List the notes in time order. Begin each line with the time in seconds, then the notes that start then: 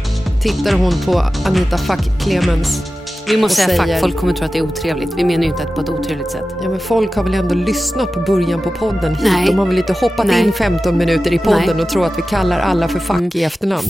Already playing: A3 A4 C5 E5
0.05 A1, open hi-hat, shaker
0.15 closed hi-hat, shaker
0.26 D3 D4 F5, kick, closed hi-hat, shaker
0.37 closed hi-hat
0.48 D2, open hi-hat, shaker
0.59 closed hi-hat, high conga, shaker
0.69 kick, clap, closed hi-hat, shaker
0.80 closed hi-hat
0.91 D2, open hi-hat, shaker
1.02 closed hi-hat, shaker
1.13 kick, closed hi-hat, shaker
1.23 closed hi-hat
1.34 D2, open hi-hat, shaker
1.45 D2, closed hi-hat, shaker
1.56 kick, clap, closed hi-hat, shaker
1.67 closed hi-hat
1.77 D2, open hi-hat, shaker
1.88 closed hi-hat, shaker
1.99 kick, closed hi-hat, shaker
2.10 closed hi-hat
2.20 D2, open hi-hat, shaker
2.31 closed hi-hat, high conga, shaker
2.42 kick, clap, closed hi-hat, shaker
2.53 closed hi-hat, high conga
2.64 D2, open hi-hat, shaker
2.75 closed hi-hat, shaker
2.85 closed hi-hat, shaker
2.96 closed hi-hat
3.07 open hi-hat, shaker
3.18 closed hi-hat, shaker
3.28 clap, closed hi-hat, shaker
3.39 closed hi-hat
3.50 open hi-hat, shaker
3.61 closed hi-hat, shaker
3.72 F1 F3 C4 A4 F5, sub drop
4.04 high conga
4.15 A4
4.26 high conga
4.47 A4
4.69 A4
5.01 high conga
5.12 G4
5.44 F1 C5
5.77 high conga
5.87 C5
5.98 high conga
6.20 C5
6.41 C5
6.85 A4
7.17 A#1 A#3 A#4 D5
7.49 high conga
7.60 D5
7.71 high conga
7.93 D5
8.14 D5
8.46 high conga
8.57 C5
8.90 A#1 F5
9.22 high conga
9.33 F5
9.43 high conga
9.65 E5
9.87 D5
10.30 A#4
10.62 A1 A3 A4 C5 E5
10.95 high conga
11.05 E5
11.16 high conga
11.38 E5
11.59 E5
11.92 high conga
12.03 D5
12.35 A1 E5
12.67 high conga
12.78 E5
12.89 high conga
13.10 E5